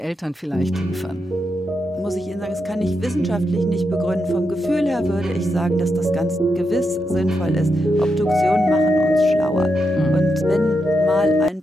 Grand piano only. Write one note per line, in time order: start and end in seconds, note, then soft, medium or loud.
0.53 2.77 F#2 soft
0.92 1.53 F#3 soft
1.31 1.91 A#4 soft
1.67 2.28 D#5 soft
2.06 2.66 F#4 soft
2.42 2.81 D#5 soft
2.81 4.96 F#2 soft
3.19 3.79 F3 soft
3.56 4.15 A#4 soft
3.92 4.50 D#5 soft
4.29 4.86 F4 soft
4.64 4.99 D#5 soft
4.99 7.06 F#2 soft
5.35 5.91 F3 soft
5.70 6.26 A#4 soft
6.05 6.61 C#5 soft
6.40 6.96 F4 soft
6.74 7.10 C#5 soft
7.10 9.50 F#2 soft
7.47 8.10 D#3 soft
7.84 8.50 G#4 soft
8.26 8.94 D#5 soft
8.66 9.37 D#4 soft
9.11 9.54 D#5 soft
9.54 11.48 F#2 soft
9.97 10.68 D#3 soft
10.42 11.08 F#4 soft
10.86 11.47 A#4 soft
11.23 11.48 D#4 soft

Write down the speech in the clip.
Eltern vielleicht liefern? Muss ich Ihnen sagen, es kann ich wissenschaftlich nicht begründen. Vom Gefühl her würde ich sagen, dass das ganz gewiss sinnvoll ist. Obduktionen machen uns schlauer. Mhm. Und wenn mal ein